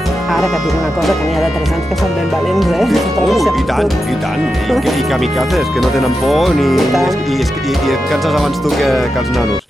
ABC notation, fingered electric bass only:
X:1
M:6/8
L:1/8
Q:3/8=62
K:Db
V:1 name="Fingered electric bass" clef=bass
B,,,2 C,, D,,3 | G,,,2 B,,, D,,3 | A,,,2 C,, E,,3 | D,,2 F,, A,,,3 |
G,,,2 B,,, D,,3 |]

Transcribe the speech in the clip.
Ara que et diré una cosa, que n'hi ha de 3 anys que són ben valents, eh? I, uh, i tant, tot. i tant. I, i kamikazes, que no tenen por ni, I ni tant. es, i, es, i, i et canses abans tu que, que els nanos.